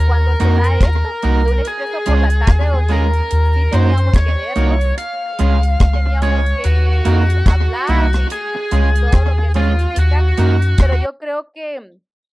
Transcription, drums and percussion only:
0.40 closed hi-hat
0.64 closed hi-hat
0.81 kick, cross-stick, closed hi-hat
1.22 closed hi-hat
1.48 closed hi-hat
1.65 closed hi-hat
2.06 closed hi-hat
2.30 closed hi-hat
2.47 kick, cross-stick, closed hi-hat
2.88 closed hi-hat
3.14 closed hi-hat
3.31 closed hi-hat
3.73 closed hi-hat
3.98 closed hi-hat
4.14 kick, cross-stick, closed hi-hat
4.56 closed hi-hat
4.81 closed hi-hat
4.98 closed hi-hat
5.39 closed hi-hat
5.63 closed hi-hat
5.80 kick, cross-stick, closed hi-hat
6.22 closed hi-hat
6.46 closed hi-hat
6.64 closed hi-hat
7.05 closed hi-hat
7.30 closed hi-hat
7.46 kick, cross-stick, closed hi-hat
7.87 closed hi-hat
8.13 cross-stick, closed hi-hat
8.30 closed hi-hat
8.71 closed hi-hat
8.95 closed hi-hat
9.12 kick, cross-stick, closed hi-hat
9.54 closed hi-hat
9.79 closed hi-hat
9.96 closed hi-hat
10.38 closed hi-hat
10.62 closed hi-hat
10.78 kick, cross-stick, closed hi-hat

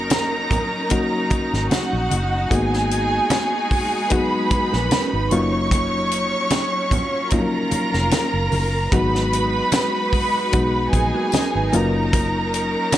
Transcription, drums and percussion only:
0.10 snare, closed hi-hat, high conga
0.51 kick, closed hi-hat, low conga
0.90 kick, closed hi-hat, muted conga
1.30 kick, closed hi-hat, muted conga
1.54 snare
1.71 snare, closed hi-hat, high conga
2.11 closed hi-hat, high conga
2.51 kick, closed hi-hat, muted conga
2.74 snare
2.91 closed hi-hat
3.30 snare, closed hi-hat, high conga
3.71 kick, open hi-hat
4.10 kick, closed hi-hat, muted conga
4.51 kick, closed hi-hat, muted conga
4.73 snare
4.91 snare, closed hi-hat, high conga
5.31 closed hi-hat, high conga
5.71 kick, closed hi-hat, muted conga
6.11 closed hi-hat
6.50 snare, closed hi-hat, high conga
6.91 kick, closed hi-hat, low conga
7.30 kick, closed hi-hat, muted conga, low conga
7.71 closed hi-hat, muted conga
7.94 snare
8.11 snare, closed hi-hat, high conga
8.52 open hi-hat, high conga
8.92 kick, closed hi-hat, muted conga
9.15 snare
9.33 closed hi-hat, muted conga
9.72 snare, closed hi-hat, tambourine, high conga
10.13 kick, open hi-hat
10.53 kick, closed hi-hat, muted conga
10.93 kick, closed hi-hat, muted conga
11.32 snare, closed hi-hat, tambourine, high conga
11.73 closed hi-hat, high conga
12.13 kick, closed hi-hat, muted conga
12.54 closed hi-hat
12.92 snare, closed hi-hat, tambourine, high conga

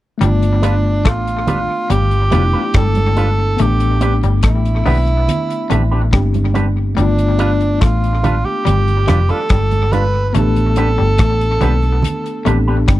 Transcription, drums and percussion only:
0.21 closed hi-hat, low conga
0.43 closed hi-hat
0.63 closed hi-hat
1.05 kick, cross-stick, closed hi-hat
1.27 closed hi-hat
1.47 closed hi-hat, high conga, low conga
1.90 closed hi-hat, low conga
2.11 closed hi-hat
2.32 closed hi-hat, low conga
2.74 kick, cross-stick, closed hi-hat, high conga
2.95 closed hi-hat, high conga
3.17 closed hi-hat, high conga
3.58 closed hi-hat, low conga
3.80 closed hi-hat
4.01 closed hi-hat
4.23 closed hi-hat
4.43 kick, cross-stick, closed hi-hat
4.65 closed hi-hat
4.86 open hi-hat, high conga, low conga
5.07 closed hi-hat
5.28 closed hi-hat, low conga
5.50 closed hi-hat
5.71 closed hi-hat, low conga
6.13 kick, cross-stick, closed hi-hat, high conga
6.34 closed hi-hat, high conga
6.55 closed hi-hat, high conga
6.97 closed hi-hat, low conga
7.19 closed hi-hat
7.39 closed hi-hat
7.61 closed hi-hat
7.81 kick, cross-stick, closed hi-hat
8.04 closed hi-hat
8.24 closed hi-hat, high conga, low conga
8.66 closed hi-hat, low conga
8.88 closed hi-hat
9.08 cross-stick, closed hi-hat, low conga
9.29 closed hi-hat
9.49 kick, cross-stick, closed hi-hat, high conga
9.71 closed hi-hat, high conga
9.93 closed hi-hat, high conga
10.35 closed hi-hat, low conga
10.56 closed hi-hat
10.76 closed hi-hat
11.18 kick, cross-stick, closed hi-hat
11.41 closed hi-hat
11.61 closed hi-hat, high conga, low conga
11.82 closed hi-hat
12.03 closed hi-hat, low conga
12.26 closed hi-hat
12.46 closed hi-hat, low conga
12.88 kick, cross-stick, closed hi-hat, high conga

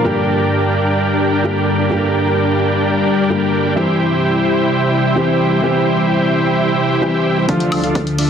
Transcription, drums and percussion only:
7.49 kick, closed hi-hat
7.60 closed hi-hat
7.72 open hi-hat, high woodblock
7.84 closed hi-hat
7.95 kick, closed hi-hat
8.07 closed hi-hat
8.18 open hi-hat

